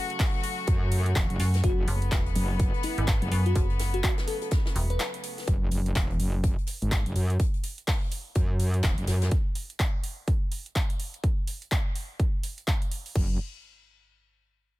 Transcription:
Already playing: string section C#3 F#3 A3 F#4
0.10 closed hi-hat
0.19 kick, snare, clap, closed hi-hat, open hi-hat
0.43 closed hi-hat, open hi-hat
0.67 wobble bass F#2, kick, closed hi-hat
0.92 closed hi-hat, open hi-hat
1.06 closed hi-hat
1.16 wobble bass E1, kick, snare, clap, closed hi-hat
1.30 wobble bass F#1, closed hi-hat
1.40 fm bass F#2, snare, closed hi-hat, open hi-hat
1.54 snare, closed hi-hat
1.63 wobble bass F#1, string section B3, fm electric piano F#4, kick, closed hi-hat
1.88 fm bass F#1, closed hi-hat, open hi-hat
2.02 closed hi-hat
2.12 fm bass E1, kick, snare, clap, closed hi-hat
2.26 closed hi-hat
2.35 wobble bass F#1, closed hi-hat, open hi-hat
2.60 kick, closed hi-hat
2.74 closed hi-hat
2.83 fm electric piano E4, closed hi-hat, open hi-hat
2.98 fm bass G#1, closed hi-hat
3.07 kick, snare, clap, closed hi-hat
3.22 wobble bass F#1, closed hi-hat
3.32 fm bass F#2, closed hi-hat, open hi-hat
3.46 fm electric piano F#4, closed hi-hat
3.55 fm bass F#1, kick, closed hi-hat
3.70 closed hi-hat
3.79 snare, closed hi-hat, open hi-hat
3.94 fm electric piano F#4, closed hi-hat
4.03 fm electric piano F#4, kick, clap, closed hi-hat
4.18 snare, closed hi-hat
4.28 fm electric piano A4, open hi-hat
4.42 fm electric piano A4, closed hi-hat
4.51 kick, snare, closed hi-hat
4.66 snare, closed hi-hat
4.76 fm bass E1, closed hi-hat, open hi-hat
4.90 fm electric piano B4, closed hi-hat
5.00 snare, clap, closed hi-hat
5.14 closed hi-hat
5.23 closed hi-hat, open hi-hat
5.38 snare, open hi-hat
5.47 wobble bass F#1, kick, closed hi-hat
5.71 wobble bass F#1, closed hi-hat, open hi-hat
5.86 closed hi-hat
5.95 wobble bass E1, kick, snare, clap, closed hi-hat
6.10 closed hi-hat
6.19 wobble bass F#1, closed hi-hat, open hi-hat
6.44 kick, closed hi-hat
6.59 closed hi-hat
6.67 closed hi-hat, open hi-hat
6.82 wobble bass G#1, closed hi-hat
6.91 kick, snare, clap, closed hi-hat
7.06 wobble bass F#1, closed hi-hat
7.16 wobble bass F#2, closed hi-hat, open hi-hat
7.30 closed hi-hat
7.40 kick, closed hi-hat
7.54 closed hi-hat
7.64 closed hi-hat, open hi-hat
7.78 closed hi-hat
7.88 kick, snare, clap, closed hi-hat, open hi-hat
8.12 closed hi-hat, open hi-hat
8.35 wobble bass F#2, kick, closed hi-hat
8.60 closed hi-hat, open hi-hat
8.74 closed hi-hat
8.83 wobble bass E1, kick, snare, clap, closed hi-hat
8.98 wobble bass F#1, closed hi-hat
9.07 wobble bass F#2, snare, closed hi-hat, open hi-hat
9.22 snare, closed hi-hat
9.31 kick, closed hi-hat
9.55 open hi-hat
9.70 closed hi-hat
9.79 kick, clap, closed hi-hat
10.04 open hi-hat
10.28 kick, closed hi-hat
10.52 open hi-hat
10.66 closed hi-hat
10.76 kick, clap, closed hi-hat
10.90 closed hi-hat
11.00 open hi-hat
11.14 closed hi-hat
11.24 kick, closed hi-hat
11.47 open hi-hat
11.62 closed hi-hat
11.71 kick, clap, closed hi-hat
11.96 open hi-hat
12.20 kick, closed hi-hat
12.43 open hi-hat
12.58 closed hi-hat
12.67 kick, clap, closed hi-hat
12.82 closed hi-hat
12.91 open hi-hat
13.06 open hi-hat
13.15 wobble bass F#1, kick, crash

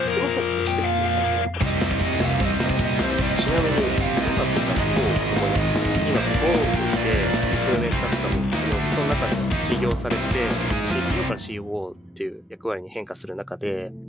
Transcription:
Already playing: distorted electric guitar A#2 F3 A#3
0.08 overdriven electric guitar A#4
0.67 overdriven electric guitar G5
0.85 overdriven electric guitar F5
1.06 overdriven electric guitar F5
1.21 distorted electric guitar A#2 F3 A#3
1.61 picked electric bass C2, distorted electric guitar C3 G3 C4, kick, crash
1.66 overdriven electric guitar D#5
1.81 picked electric bass C2, snare
1.91 kick
2.00 picked electric bass C2, kick, ride
2.06 overdriven electric guitar D#5
2.20 picked electric bass C2, overdriven electric guitar F5, snare
2.39 picked electric bass C2, distorted electric guitar C3 G3 C4, kick, ride
2.44 overdriven electric guitar D#5
2.60 picked electric bass C3, overdriven electric guitar D#5, snare
2.69 kick
2.79 picked electric bass A#2, kick, ride
2.85 overdriven electric guitar D#5
2.99 picked electric bass C2, distorted electric guitar C3 G3 C4, overdriven electric guitar C5, snare
3.18 picked electric bass C2, distorted electric guitar C3 G3 C4, kick, ride
3.22 overdriven electric guitar D#5
3.38 picked electric bass C2, snare
3.48 kick
3.57 picked electric bass C2, kick, ride
3.65 overdriven electric guitar D5
3.78 picked electric bass C2, overdriven electric guitar D#5, snare
3.97 picked electric bass G1, distorted electric guitar C3 G3 C4, overdriven electric guitar F5, kick, ride
4.17 picked electric bass C2, snare
4.21 overdriven electric guitar D#5
4.27 kick
4.36 picked electric bass C2, kick, ride
4.56 picked electric bass A#1, distorted electric guitar C3 G3 C4, snare
4.76 picked electric bass G#1, distorted electric guitar G#2 D#3 G#3, overdriven electric guitar D#5, kick, ride
4.96 picked electric bass G#1, snare
5.06 kick
5.16 picked electric bass G#1, kick, ride
5.20 overdriven electric guitar D#5
5.35 picked electric bass G#1, overdriven electric guitar F5, snare
5.54 picked electric bass G#1, distorted electric guitar G#2 D#3 G#3, overdriven electric guitar D#5, kick, ride
5.75 picked electric bass G#2, snare
5.85 kick
5.95 picked electric bass F2, overdriven electric guitar D#5, kick, ride
6.14 picked electric bass A#1, distorted electric guitar A#2 F3 A#3, overdriven electric guitar C5, snare
6.26 overdriven electric guitar D5
6.34 picked electric bass A#1, overdriven electric guitar D5, kick, ride
6.55 picked electric bass A#1, overdriven electric guitar F5, snare
6.64 kick
6.73 picked electric bass A#1, overdriven electric guitar G5, kick, ride
6.93 picked electric bass A#1, distorted electric guitar F3 A#3, overdriven electric guitar D5, snare
6.98 distorted electric guitar A#2
7.12 picked electric bass F1, kick, ride
7.33 picked electric bass A#1, snare
7.43 kick
7.53 picked electric bass A#1, distorted electric guitar A#2 F3 A#3, kick, snare
7.73 picked electric bass D2, snare
7.91 picked electric bass C2, distorted electric guitar C3 G3 C4, kick, open hi-hat
8.13 snare
8.32 picked electric bass C2, distorted electric guitar C3 G3, kick, open hi-hat
8.52 picked electric bass D#2, distorted electric guitar D#3 A#3 D#4, snare
8.72 picked electric bass D2, distorted electric guitar D3 A3 D4, kick, open hi-hat
8.92 snare
9.11 picked electric bass C2, distorted electric guitar C3 G3 C4, kick, open hi-hat
9.31 picked electric bass C2, distorted electric guitar C3 G3, snare
9.50 picked electric bass D#2, distorted electric guitar D#3 A#3 D#4, kick, open hi-hat
9.71 picked electric bass C2, distorted electric guitar C3 G3, snare
9.91 kick, open hi-hat
10.11 picked electric bass C2, distorted electric guitar C3 G3 C4, snare
10.31 picked electric bass A#1, distorted electric guitar A#2 F3 A#3, kick, open hi-hat
10.50 snare
10.69 picked electric bass G#2, distorted electric guitar G#3 D#4 G#4, kick, snare
10.89 picked electric bass F2, distorted electric guitar F3 C4 F4, snare
11.09 picked electric bass C2, distorted electric guitar C3 G3 C4, kick, crash

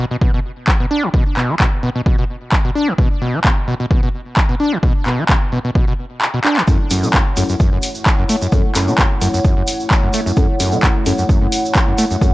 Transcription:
0.11 acid bass B2
0.21 acid bass B2, kick
0.34 acid bass B2
0.68 kick, clap
0.80 acid bass B2
0.91 acid bass D4
1.03 acid bass C#3
1.14 acid bass B2, kick
1.37 acid bass B2, clap
1.49 acid bass F#3
1.60 acid bass B2, kick, clap
1.83 acid bass B2
1.95 acid bass B2
2.06 acid bass B2, kick
2.19 acid bass B2
2.52 kick, clap
2.65 acid bass B2
2.75 acid bass D4
2.88 acid bass C#3
2.98 acid bass B2, kick
3.22 acid bass B2
3.34 acid bass F#3
3.45 acid bass B2, kick, clap
3.68 acid bass B2
3.80 acid bass B2
3.91 acid bass B2, kick
4.03 acid bass B2
4.37 kick, clap
4.49 acid bass B2
4.60 acid bass D4
4.72 acid bass C#3
4.83 acid bass B2, kick
5.06 acid bass B2, clap
5.18 acid bass F#3
5.29 acid bass B2, kick, clap
5.52 acid bass B2
5.65 acid bass B2
5.75 acid bass B2, kick
5.88 acid bass B2
6.22 clap
6.34 acid bass B2
6.45 acid bass D4, clap
6.57 acid bass C#3, clap
6.68 acid bass F#2, synth stab F#3 C#4 E4 A4, analog synth pad A3 E4 C#5 F#5, kick, shaker
6.90 acid bass F#2, synth stab F#3 C#4 E4 A4, open hi-hat, shaker
7.03 acid bass C#3, synth stab F#3 C#4 E4 A4, shaker
7.13 acid bass F#2, kick, clap, shaker
7.37 acid bass F#2, synth stab F#3 C#4 E4 A4, open hi-hat, shaker
7.49 acid bass F#2, shaker
7.60 acid bass F#2, kick, shaker
7.72 acid bass F#2
7.82 open hi-hat, shaker
7.95 shaker
8.06 kick, clap, shaker
8.19 acid bass F#2
8.29 acid bass A3, open hi-hat, shaker
8.42 acid bass F#2, shaker
8.52 acid bass F#2, synth stab F#3 C#4 E4 A4, kick, shaker
8.75 acid bass F#2, synth stab F#3 C#4 E4 A4, clap, open hi-hat, shaker
8.88 acid bass C#3, synth stab F#3 C#4 E4 A4, shaker
8.98 acid bass F#2, kick, clap, shaker
9.21 acid bass F#2, synth stab F#3 C#4 E4 A4, open hi-hat, shaker
9.34 acid bass F#2, shaker
9.44 acid bass F#2, kick, shaker
9.57 acid bass F#2
9.67 open hi-hat, shaker
9.80 shaker
9.91 kick, clap, shaker
10.03 acid bass F#2
10.13 acid bass A3, open hi-hat, shaker
10.26 acid bass F#2, shaker
10.37 acid bass F#2, synth stab F#3 C#4 E4 A4, kick, shaker
10.60 acid bass F#2, synth stab F#3 C#4 E4 A4, open hi-hat, shaker
10.72 acid bass C#3, synth stab F#3 C#4 E4 A4, shaker
10.83 acid bass F#2, kick, clap, shaker
11.06 acid bass F#2, synth stab F#3 C#4 E4 A4, open hi-hat, shaker
11.18 acid bass F#2, shaker
11.29 acid bass F#2, kick, shaker
11.42 acid bass F#2
11.52 open hi-hat, shaker
11.65 shaker
11.75 kick, clap, shaker
11.88 acid bass F#2
11.98 acid bass A3, open hi-hat, shaker
12.11 acid bass F#2, shaker
12.21 acid bass F#2, synth stab F#3 C#4 E4 A4, kick, shaker

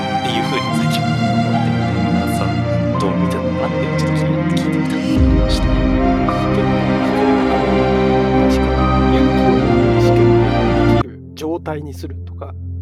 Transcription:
Already playing: cello section C3, ambient pad D#3 G3 D#4 C5, violin section G5
0.44 violin section C6
0.71 cello section A#2, ambient pad F3 A#3 D4 D5, violin section F5
1.55 violin section G5, felt piano G#5
1.82 violin section F5
2.65 violin section D5
2.94 cello section C3, ambient pad G3 C4 D#4 C5, violin section C5, felt piano C6, reverse cymbal
3.49 cello section D#3
4.33 cello section F3
4.61 cello section D#3
5.15 double bass section C2, cello section C3, ambient pad G3 C4 D#4 C5, trombone section G3 C4, viola section G3 C4, french horn section D#4, violin section D#5, impact
6.00 french horn section F4, violin section F5
6.26 french horn section D#4, violin section D#5, felt piano D#5 D6
6.55 violin section G5
6.83 violin section F5
7.10 french horn section G#4, violin section G#5
7.38 french horn section G4, violin section G5
7.94 violin section D#5
8.22 violin section D5
8.49 french horn section G4, violin section C5 G5
8.77 violin section D5, felt piano D#6
9.05 violin section D#5
9.60 double bass section A#1, cello section A#2, ambient pad F3 A#3 D4 F5, trombone section F3 D4, viola section A#3 D4, french horn section F4, violin section F5
9.89 violin section C5
10.16 violin section D5
10.43 french horn section G4, violin section D#5 G5
10.71 french horn section F4, violin section F5

